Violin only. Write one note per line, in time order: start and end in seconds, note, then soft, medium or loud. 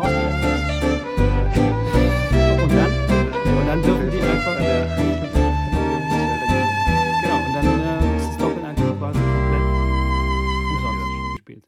0.05 0.29 F5 loud
0.30 0.71 F5 medium
0.69 1.05 D5 medium
1.06 1.42 B4 medium
1.47 1.73 G4 medium
1.71 1.98 B4 medium
1.97 2.33 D5 loud
2.35 2.55 E5 loud
2.58 2.64 C5 medium
2.73 3.07 D5 medium
3.11 3.21 C5 medium
3.32 4.04 B4 medium
4.09 4.24 D5 medium
4.23 4.60 F5 medium
4.63 4.83 E5 medium
4.87 5.26 E5 medium
5.24 5.37 D5 medium
5.38 8.74 A5 loud
9.16 11.37 C6 medium